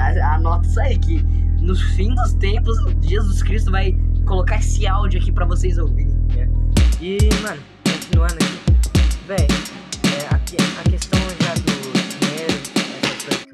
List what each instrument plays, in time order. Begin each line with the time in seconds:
Already playing: analog synth bass E1
6.77 kick, snare, closed hi-hat
6.92 closed hi-hat
7.20 kick, closed hi-hat
7.31 snare, closed hi-hat
7.47 closed hi-hat
7.86 snare, closed hi-hat
8.02 closed hi-hat
8.13 kick
8.29 closed hi-hat
8.41 snare, closed hi-hat
8.68 kick
8.84 closed hi-hat
8.95 kick, snare, closed hi-hat
9.11 closed hi-hat
9.38 kick, closed hi-hat
9.49 snare, closed hi-hat
9.65 closed hi-hat
9.92 closed hi-hat
10.04 snare, closed hi-hat
10.20 closed hi-hat
10.31 kick
10.47 closed hi-hat
10.59 snare, closed hi-hat
10.86 kick
11.02 closed hi-hat
11.13 kick, snare, closed hi-hat
11.29 closed hi-hat
11.40 snare
11.56 kick, closed hi-hat
11.67 snare, closed hi-hat
11.83 closed hi-hat
11.95 snare
12.10 closed hi-hat
12.22 snare, closed hi-hat
12.37 closed hi-hat
12.49 kick, snare
12.65 closed hi-hat
12.76 snare, closed hi-hat
13.03 kick, snare
13.20 closed hi-hat
13.31 kick, snare, closed hi-hat